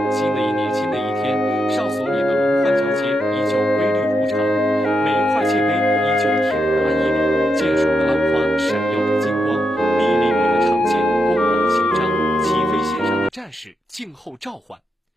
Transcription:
Already playing: G#2 C5 G#5
0.05 C4 G#4
0.34 D#4 F#4
0.63 C4 G#4
0.90 G#2 F#4 D#5 F#5
0.95 D#4
1.19 G#4
1.24 C4
1.48 D#4 F#4
1.77 C4 G#4
2.05 C#3 G#3 F4 C#5 F5
2.33 G#4
2.38 C#4
2.63 G#3 F4 A#4
2.91 C#4 G#4
3.21 G#2 D#4 G#4 C5 D#5
3.48 C4 C5
3.76 D#4 G#4
4.04 C4 C5
4.31 G#2 D#4 G#4 C5
4.59 C4 C5
4.85 D#4 G#4 A#4 G#5
5.14 C4 C5
5.40 G#2 D#4 G#4 F5
5.70 C4 C5
5.97 D#4 G#4
6.24 C4 C5
6.51 D#2 D#4 G4 C5 D#5
6.79 C#4 A#4
7.06 D#4 G4
7.34 C#4 A#4
7.59 D#2 D#4 G4 A#4 C#5
7.87 C#4 A#4
8.14 D#4 G4 A#4
8.43 C#4 A#4
8.69 G#2 G#3 D#4 C5
8.98 C4 G#4
9.24 G#3 D#4 C#5
9.52 C4 G#4
9.76 F2 G#3 C5 G#5
9.81 D4
10.05 A#3 F4
10.31 G#3 D4 A#4
10.58 A#3 F4
10.83 F2 G#3 D4 C5
11.10 A#3 F4
11.37 G#3 D4 A#4 D6
11.64 A#3 F4
11.90 D#2 F#3 F#4 G#4 C6
12.18 A#3 D#4
12.45 F#3 F#4
12.72 A#3 D#4
12.98 G2 A#3 E4 A#4 A#5

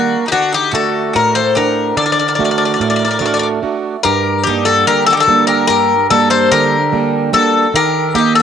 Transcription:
Already playing: D#3 G3 A#3 D4 F#4 A#4
0.26 D#4 G4
0.32 D3 D4 F#4
0.52 D#4 G4
0.71 A3 D4 F#4 A4
1.13 A2 F#4 A#4
1.35 A4 C5
1.55 D4 G4 A#4 F#5
1.97 D3 A4 D5
2.06 A#4 D5
2.12 A#4 D5
2.19 A#4 D5
2.28 A#4 D5
2.35 A3 A#4 D5
2.39 D4 F#4
2.44 A#4 D5
2.51 A#4 D5
2.58 A#4 D5
2.65 A#4 D5
2.74 A#4 D5
2.80 A2 A#4 D5
2.90 A#4 D5
2.96 A#4 D5
3.05 A#4 D5
3.11 A#4 D5
3.19 A3 D4 F#4 A#4 D5
3.26 A#4 D5
3.34 A#4 D5
3.39 A#4 D5
3.62 A3 D4 F#4
4.03 G2 G4 A#4
4.43 G3 A#3 D#4 G4
4.48 D4
4.65 F#4 A4
4.87 D3 G4 A#4
5.06 F#4 A4
5.13 G4
5.17 D#4 A4
5.23 F#4
5.28 G3 A#3 D4
5.47 G4 A#4
5.67 G2 G4 A#4
6.10 G3 A#3 D4 F#4 A4
6.30 A4 C5
6.51 D3 G4 A#4
6.92 G3 A#3 D4
7.33 G3 A#3 D4 F#4 A4
7.74 D#3 G4 A#4
8.15 A#3 D#4 G4
8.35 A4

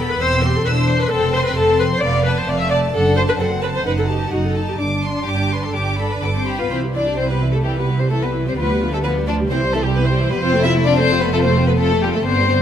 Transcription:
Already playing: E1 E2 B3
0.00 B5
0.09 B4
0.20 E1 E2 C4 C5 E6
0.43 G4 C6
0.55 A4
0.65 E1 E2 D4 B4 E6
0.78 C5
0.89 C6
1.00 B4
1.10 F1 F2 C4 A4 A5
1.33 C5 C6
1.45 B4
1.56 F1 F2 A4 A5
1.79 B4 C6
1.92 C5
2.01 F1 F2 B3 D5 F5
2.25 B4 A5
2.36 C5
2.47 F1 F2 A3 D5 F5
2.59 E5
2.70 D5 A5
2.93 F#1 F#2 D4 A4 F#5
3.16 C5 A5
3.28 B4
3.38 F#1 F#2 C4 A4 F#5
3.62 B4 A5
3.75 C5
3.84 F#1 F#2 D#4 B4 F#5
3.98 A4
4.07 G4 A5
4.31 F#1 F#2 D#4 F#4 F#5
4.45 A4
4.55 A5
4.68 G4
4.79 G1 G2 D4 D6
5.03 C6
5.26 G1 G2 G4 D6
5.51 B4 C6
5.63 A4
5.74 G1 G2 G4 D6
5.98 A4 B5
6.11 B4
6.22 G1 G2 B3 A4 B4 D6
6.35 C4 C5
6.46 G4 B5
6.59 B3 F4 B4
6.70 C2 E3 C4 E4 C5
6.83 G3 G4
6.94 E3 D4 E4 D5
7.06 G3 G4
7.17 E3 C4 E4 C5
7.29 G3 B3 G4 B4
7.41 E3 E4
7.52 G3 A3 G4 A4
7.64 E3 G3 E4 G4
7.76 G3 B3 G4 B4
7.89 E3 E4
7.98 G3 C4 G4 C5
8.10 E3 A3 E4 A4
8.23 G3 B3 G4 B4
8.34 E3 E4
8.46 G3 C4 G4 C5
8.57 D2 F3 B3 F4 B4
8.69 G3 G4
8.81 F3 F4
8.92 G3 A3 G4 A4
9.03 F3 B3 F4 B4
9.16 G3 G4
9.27 F3 D4 F4 D5
9.39 G3 G4
9.49 C2 E3 C4 E4 C5
9.63 G3 G4
9.72 E3 A3 E4 A4
9.84 G3 G4
9.95 E3 B3 E4 B4
10.06 G3 C4 G4 C5
10.18 E3 E4
10.29 G3 B3 G4 B4
10.40 F1 F2 C4 F4 C5
10.54 A3 A4
10.63 C4 E4 F4 E5
10.76 A3 A4
10.85 C4 D4 F4 D5
10.98 A3 C4 A4 C5
11.10 C4 F4
11.21 A3 B3 A4 B4
11.33 A3 C4 F4 A4
11.43 A3 C4 A4 C5
11.57 C4 F4
11.67 A3 B3 A4 B4
11.79 A3 C4 F4 A4
11.91 A3 A4
12.02 G3 C4 F4 G4
12.13 A3 A4
12.25 G1 G2 B3 C4 D4 C5
12.39 G3 B3
12.49 B3 D4

